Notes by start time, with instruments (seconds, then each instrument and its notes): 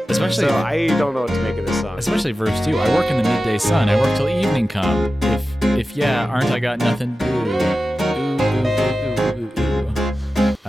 0.08 upright bass A#1, steel-string acoustic guitar F3 G#3 C#4 F4 A#4 C#5
0.48 steel-string acoustic guitar F3 G#3 C#4 F4 A#4
0.88 steel-string acoustic guitar F3 G#3 C#4 F4 A#4 C5
1.17 steel-string acoustic guitar A#4
1.27 upright bass F1, steel-string acoustic guitar F3 G#3 C#4 F4 A#4
1.67 steel-string acoustic guitar F3 G#3 C#4 F4 A#4
2.06 steel-string acoustic guitar F3 G#3 C#4 F4 A#4
2.46 upright bass F#1, steel-string acoustic guitar F#3 A#3 C#4 D#4 F#4 A#4
2.71 violin F#4, steel-string acoustic guitar C5
2.85 steel-string acoustic guitar F#3 A#3 C#4 D#4 F#4 A#4
3.23 steel-string acoustic guitar F#3 A#3 C#4 D#4 F#4 A#4, violin F#4
3.61 upright bass G#1, steel-string acoustic guitar D#3 F#3 D#4 G#4, violin D#4
3.65 steel-string acoustic guitar C4 G#4
3.87 violin G#4, steel-string acoustic guitar C5
4.03 steel-string acoustic guitar D#3 F#3 C4 D#4 G#4
4.42 steel-string acoustic guitar D#3 F#3 C4 D#4 G#4
4.82 upright bass C#2, steel-string acoustic guitar C#3 G#3 C4 F4 G#4
5.21 steel-string acoustic guitar C#3 G#3 C4 F4 G#4
5.61 steel-string acoustic guitar C#3 G#3 C4 F4 G#4
6.00 upright bass A#1, steel-string acoustic guitar D3 F3 G#3 A#3 D4 F4 G#4 A#4
6.41 steel-string acoustic guitar D3 F3 G#3 A#3 D4 F4 G#4 A#4
6.80 steel-string acoustic guitar D3 F3 G#3 A#3 D4 F4 G#4 A#4
7.19 upright bass D#2, steel-string acoustic guitar D#3 F#3 C#4 D#4 A#4
7.44 violin F#4, steel-string acoustic guitar C5
7.60 steel-string acoustic guitar D#3 F#3 C#4 D#4 A#4
7.99 steel-string acoustic guitar D#3 F#3 C#4 D#4 A#4, violin F#4
8.38 upright bass G#1, steel-string acoustic guitar D#3 F#3 C4 D#4 G#4 C5, violin G#4
8.63 violin C5, steel-string acoustic guitar D#5
8.77 steel-string acoustic guitar D#3 F#3 C4 D#4 G#4
9.16 steel-string acoustic guitar D#3 F#3 C4 D#4 G#4
9.57 upright bass C#2, steel-string acoustic guitar C#3 G#3 C4 F4 G#4
9.96 steel-string acoustic guitar C#3 G#3 C4 F4 G#4
10.36 steel-string acoustic guitar C#3 G#3 C4 F4 G#4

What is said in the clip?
Especially So I don't know what to make of this song. especially verse 2. I work in the midday sun. I work till evening come. If if yeah, aren't I got nothing to do? Ooh ooh ooh ooh ooh ooh ooh.